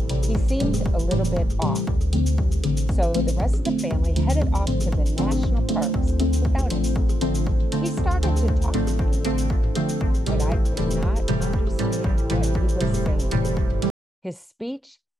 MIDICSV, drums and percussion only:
0, 0, Header, 1, 2, 480
1, 0, Start_track
1, 0, Key_signature, -1, "minor"
1, 0, Tempo, 508475
1, 1768, Time_signature, 4, 2, 24, 8
1, 13123, End_track
2, 0, Start_track
2, 0, Title_t, "Drums"
2, 89, Note_on_c, 9, 42, 82
2, 184, Note_off_c, 9, 42, 0
2, 217, Note_on_c, 9, 61, 43
2, 218, Note_on_c, 9, 69, 52
2, 312, Note_off_c, 9, 61, 0
2, 312, Note_off_c, 9, 69, 0
2, 328, Note_on_c, 9, 36, 102
2, 423, Note_off_c, 9, 36, 0
2, 458, Note_on_c, 9, 69, 40
2, 552, Note_off_c, 9, 69, 0
2, 568, Note_on_c, 9, 45, 93
2, 569, Note_on_c, 9, 42, 84
2, 662, Note_off_c, 9, 45, 0
2, 664, Note_off_c, 9, 42, 0
2, 697, Note_on_c, 9, 61, 78
2, 697, Note_on_c, 9, 69, 48
2, 792, Note_off_c, 9, 61, 0
2, 792, Note_off_c, 9, 69, 0
2, 808, Note_on_c, 9, 36, 117
2, 903, Note_off_c, 9, 36, 0
2, 937, Note_on_c, 9, 69, 39
2, 1031, Note_off_c, 9, 69, 0
2, 1049, Note_on_c, 9, 42, 86
2, 1049, Note_on_c, 9, 61, 42
2, 1143, Note_off_c, 9, 42, 0
2, 1143, Note_off_c, 9, 61, 0
2, 1177, Note_on_c, 9, 69, 50
2, 1271, Note_off_c, 9, 69, 0
2, 1288, Note_on_c, 9, 36, 100
2, 1383, Note_off_c, 9, 36, 0
2, 1417, Note_on_c, 9, 69, 29
2, 1418, Note_on_c, 9, 45, 82
2, 1511, Note_off_c, 9, 69, 0
2, 1512, Note_off_c, 9, 45, 0
2, 1528, Note_on_c, 9, 42, 79
2, 1529, Note_on_c, 9, 61, 76
2, 1623, Note_off_c, 9, 42, 0
2, 1623, Note_off_c, 9, 61, 0
2, 1657, Note_on_c, 9, 69, 52
2, 1751, Note_off_c, 9, 69, 0
2, 1768, Note_on_c, 9, 36, 117
2, 1863, Note_off_c, 9, 36, 0
2, 1897, Note_on_c, 9, 69, 29
2, 1992, Note_off_c, 9, 69, 0
2, 2009, Note_on_c, 9, 42, 84
2, 2009, Note_on_c, 9, 61, 45
2, 2103, Note_off_c, 9, 42, 0
2, 2103, Note_off_c, 9, 61, 0
2, 2137, Note_on_c, 9, 69, 52
2, 2231, Note_off_c, 9, 69, 0
2, 2248, Note_on_c, 9, 36, 106
2, 2343, Note_off_c, 9, 36, 0
2, 2377, Note_on_c, 9, 69, 41
2, 2471, Note_off_c, 9, 69, 0
2, 2488, Note_on_c, 9, 42, 84
2, 2489, Note_on_c, 9, 61, 77
2, 2582, Note_off_c, 9, 42, 0
2, 2583, Note_off_c, 9, 61, 0
2, 2616, Note_on_c, 9, 69, 49
2, 2711, Note_off_c, 9, 69, 0
2, 2728, Note_on_c, 9, 36, 124
2, 2823, Note_off_c, 9, 36, 0
2, 2857, Note_on_c, 9, 61, 45
2, 2857, Note_on_c, 9, 69, 41
2, 2951, Note_off_c, 9, 61, 0
2, 2951, Note_off_c, 9, 69, 0
2, 2969, Note_on_c, 9, 42, 85
2, 3063, Note_off_c, 9, 42, 0
2, 3097, Note_on_c, 9, 69, 50
2, 3191, Note_off_c, 9, 69, 0
2, 3208, Note_on_c, 9, 36, 102
2, 3303, Note_off_c, 9, 36, 0
2, 3337, Note_on_c, 9, 61, 82
2, 3431, Note_off_c, 9, 61, 0
2, 3449, Note_on_c, 9, 42, 81
2, 3543, Note_off_c, 9, 42, 0
2, 3577, Note_on_c, 9, 69, 51
2, 3671, Note_off_c, 9, 69, 0
2, 3688, Note_on_c, 9, 36, 122
2, 3688, Note_on_c, 9, 61, 47
2, 3783, Note_off_c, 9, 36, 0
2, 3783, Note_off_c, 9, 61, 0
2, 3818, Note_on_c, 9, 69, 28
2, 3912, Note_off_c, 9, 69, 0
2, 3929, Note_on_c, 9, 42, 88
2, 4023, Note_off_c, 9, 42, 0
2, 4057, Note_on_c, 9, 69, 52
2, 4152, Note_off_c, 9, 69, 0
2, 4168, Note_on_c, 9, 36, 112
2, 4169, Note_on_c, 9, 61, 80
2, 4263, Note_off_c, 9, 36, 0
2, 4263, Note_off_c, 9, 61, 0
2, 4297, Note_on_c, 9, 69, 41
2, 4391, Note_off_c, 9, 69, 0
2, 4409, Note_on_c, 9, 42, 91
2, 4409, Note_on_c, 9, 45, 97
2, 4503, Note_off_c, 9, 42, 0
2, 4503, Note_off_c, 9, 45, 0
2, 4537, Note_on_c, 9, 69, 51
2, 4538, Note_on_c, 9, 61, 47
2, 4632, Note_off_c, 9, 61, 0
2, 4632, Note_off_c, 9, 69, 0
2, 4648, Note_on_c, 9, 36, 127
2, 4743, Note_off_c, 9, 36, 0
2, 4777, Note_on_c, 9, 69, 43
2, 4872, Note_off_c, 9, 69, 0
2, 4888, Note_on_c, 9, 42, 93
2, 4983, Note_off_c, 9, 42, 0
2, 5017, Note_on_c, 9, 61, 84
2, 5017, Note_on_c, 9, 69, 54
2, 5111, Note_off_c, 9, 61, 0
2, 5112, Note_off_c, 9, 69, 0
2, 5128, Note_on_c, 9, 36, 106
2, 5223, Note_off_c, 9, 36, 0
2, 5257, Note_on_c, 9, 45, 85
2, 5351, Note_off_c, 9, 45, 0
2, 5369, Note_on_c, 9, 42, 90
2, 5369, Note_on_c, 9, 61, 46
2, 5463, Note_off_c, 9, 42, 0
2, 5464, Note_off_c, 9, 61, 0
2, 5497, Note_on_c, 9, 69, 52
2, 5592, Note_off_c, 9, 69, 0
2, 5608, Note_on_c, 9, 36, 122
2, 5702, Note_off_c, 9, 36, 0
2, 5738, Note_on_c, 9, 69, 29
2, 5832, Note_off_c, 9, 69, 0
2, 5848, Note_on_c, 9, 61, 84
2, 5849, Note_on_c, 9, 42, 91
2, 5943, Note_off_c, 9, 42, 0
2, 5943, Note_off_c, 9, 61, 0
2, 5977, Note_on_c, 9, 69, 51
2, 6072, Note_off_c, 9, 69, 0
2, 6088, Note_on_c, 9, 36, 111
2, 6182, Note_off_c, 9, 36, 0
2, 6217, Note_on_c, 9, 61, 48
2, 6217, Note_on_c, 9, 69, 41
2, 6311, Note_off_c, 9, 61, 0
2, 6312, Note_off_c, 9, 69, 0
2, 6328, Note_on_c, 9, 42, 91
2, 6423, Note_off_c, 9, 42, 0
2, 6458, Note_on_c, 9, 69, 50
2, 6552, Note_off_c, 9, 69, 0
2, 6568, Note_on_c, 9, 36, 127
2, 6662, Note_off_c, 9, 36, 0
2, 6696, Note_on_c, 9, 61, 82
2, 6697, Note_on_c, 9, 69, 42
2, 6791, Note_off_c, 9, 61, 0
2, 6792, Note_off_c, 9, 69, 0
2, 6809, Note_on_c, 9, 42, 91
2, 6903, Note_off_c, 9, 42, 0
2, 6937, Note_on_c, 9, 69, 52
2, 7032, Note_off_c, 9, 69, 0
2, 7047, Note_on_c, 9, 61, 47
2, 7048, Note_on_c, 9, 36, 112
2, 7141, Note_off_c, 9, 61, 0
2, 7142, Note_off_c, 9, 36, 0
2, 7288, Note_on_c, 9, 42, 89
2, 7382, Note_off_c, 9, 42, 0
2, 7417, Note_on_c, 9, 69, 52
2, 7511, Note_off_c, 9, 69, 0
2, 7528, Note_on_c, 9, 36, 121
2, 7528, Note_on_c, 9, 61, 84
2, 7622, Note_off_c, 9, 36, 0
2, 7622, Note_off_c, 9, 61, 0
2, 7656, Note_on_c, 9, 69, 28
2, 7751, Note_off_c, 9, 69, 0
2, 7768, Note_on_c, 9, 42, 89
2, 7862, Note_off_c, 9, 42, 0
2, 7896, Note_on_c, 9, 61, 47
2, 7897, Note_on_c, 9, 69, 50
2, 7991, Note_off_c, 9, 61, 0
2, 7991, Note_off_c, 9, 69, 0
2, 8008, Note_on_c, 9, 36, 107
2, 8102, Note_off_c, 9, 36, 0
2, 8137, Note_on_c, 9, 69, 39
2, 8231, Note_off_c, 9, 69, 0
2, 8247, Note_on_c, 9, 45, 88
2, 8248, Note_on_c, 9, 42, 91
2, 8342, Note_off_c, 9, 45, 0
2, 8343, Note_off_c, 9, 42, 0
2, 8376, Note_on_c, 9, 61, 82
2, 8377, Note_on_c, 9, 69, 48
2, 8470, Note_off_c, 9, 61, 0
2, 8471, Note_off_c, 9, 69, 0
2, 8488, Note_on_c, 9, 36, 127
2, 8582, Note_off_c, 9, 36, 0
2, 8617, Note_on_c, 9, 69, 39
2, 8711, Note_off_c, 9, 69, 0
2, 8728, Note_on_c, 9, 42, 90
2, 8728, Note_on_c, 9, 61, 47
2, 8823, Note_off_c, 9, 42, 0
2, 8823, Note_off_c, 9, 61, 0
2, 8857, Note_on_c, 9, 69, 49
2, 8951, Note_off_c, 9, 69, 0
2, 8968, Note_on_c, 9, 36, 106
2, 9062, Note_off_c, 9, 36, 0
2, 9097, Note_on_c, 9, 45, 81
2, 9191, Note_off_c, 9, 45, 0
2, 9208, Note_on_c, 9, 42, 89
2, 9208, Note_on_c, 9, 61, 82
2, 9302, Note_off_c, 9, 42, 0
2, 9303, Note_off_c, 9, 61, 0
2, 9337, Note_on_c, 9, 69, 50
2, 9431, Note_off_c, 9, 69, 0
2, 9448, Note_on_c, 9, 36, 116
2, 9542, Note_off_c, 9, 36, 0
2, 9577, Note_on_c, 9, 69, 27
2, 9672, Note_off_c, 9, 69, 0
2, 9689, Note_on_c, 9, 42, 83
2, 9690, Note_on_c, 9, 61, 45
2, 9784, Note_off_c, 9, 42, 0
2, 9784, Note_off_c, 9, 61, 0
2, 9817, Note_on_c, 9, 69, 49
2, 9912, Note_off_c, 9, 69, 0
2, 9928, Note_on_c, 9, 36, 106
2, 10023, Note_off_c, 9, 36, 0
2, 10057, Note_on_c, 9, 69, 37
2, 10152, Note_off_c, 9, 69, 0
2, 10168, Note_on_c, 9, 42, 86
2, 10168, Note_on_c, 9, 61, 77
2, 10262, Note_off_c, 9, 61, 0
2, 10263, Note_off_c, 9, 42, 0
2, 10297, Note_on_c, 9, 69, 46
2, 10391, Note_off_c, 9, 69, 0
2, 10409, Note_on_c, 9, 36, 123
2, 10503, Note_off_c, 9, 36, 0
2, 10537, Note_on_c, 9, 61, 44
2, 10537, Note_on_c, 9, 69, 38
2, 10631, Note_off_c, 9, 69, 0
2, 10632, Note_off_c, 9, 61, 0
2, 10648, Note_on_c, 9, 42, 85
2, 10743, Note_off_c, 9, 42, 0
2, 10778, Note_on_c, 9, 69, 46
2, 10872, Note_off_c, 9, 69, 0
2, 10888, Note_on_c, 9, 36, 103
2, 10983, Note_off_c, 9, 36, 0
2, 11017, Note_on_c, 9, 61, 81
2, 11112, Note_off_c, 9, 61, 0
2, 11129, Note_on_c, 9, 42, 84
2, 11223, Note_off_c, 9, 42, 0
2, 11258, Note_on_c, 9, 69, 48
2, 11352, Note_off_c, 9, 69, 0
2, 11368, Note_on_c, 9, 36, 117
2, 11370, Note_on_c, 9, 61, 45
2, 11463, Note_off_c, 9, 36, 0
2, 11464, Note_off_c, 9, 61, 0
2, 11498, Note_on_c, 9, 69, 26
2, 11592, Note_off_c, 9, 69, 0
2, 11609, Note_on_c, 9, 42, 81
2, 11703, Note_off_c, 9, 42, 0
2, 11737, Note_on_c, 9, 69, 51
2, 11832, Note_off_c, 9, 69, 0
2, 11848, Note_on_c, 9, 36, 104
2, 11849, Note_on_c, 9, 61, 78
2, 11942, Note_off_c, 9, 36, 0
2, 11943, Note_off_c, 9, 61, 0
2, 11977, Note_on_c, 9, 69, 38
2, 12072, Note_off_c, 9, 69, 0
2, 12088, Note_on_c, 9, 42, 86
2, 12088, Note_on_c, 9, 45, 88
2, 12182, Note_off_c, 9, 42, 0
2, 12182, Note_off_c, 9, 45, 0
2, 12217, Note_on_c, 9, 69, 46
2, 12218, Note_on_c, 9, 61, 44
2, 12311, Note_off_c, 9, 69, 0
2, 12312, Note_off_c, 9, 61, 0
2, 12328, Note_on_c, 9, 36, 119
2, 12422, Note_off_c, 9, 36, 0
2, 12457, Note_on_c, 9, 69, 38
2, 12551, Note_off_c, 9, 69, 0
2, 12568, Note_on_c, 9, 42, 86
2, 12663, Note_off_c, 9, 42, 0
2, 12696, Note_on_c, 9, 61, 78
2, 12697, Note_on_c, 9, 69, 48
2, 12791, Note_off_c, 9, 61, 0
2, 12791, Note_off_c, 9, 69, 0
2, 12808, Note_on_c, 9, 36, 106
2, 12902, Note_off_c, 9, 36, 0
2, 12936, Note_on_c, 9, 45, 81
2, 13031, Note_off_c, 9, 45, 0
2, 13048, Note_on_c, 9, 42, 82
2, 13048, Note_on_c, 9, 61, 45
2, 13123, Note_off_c, 9, 42, 0
2, 13123, Note_off_c, 9, 61, 0
2, 13123, End_track
0, 0, End_of_file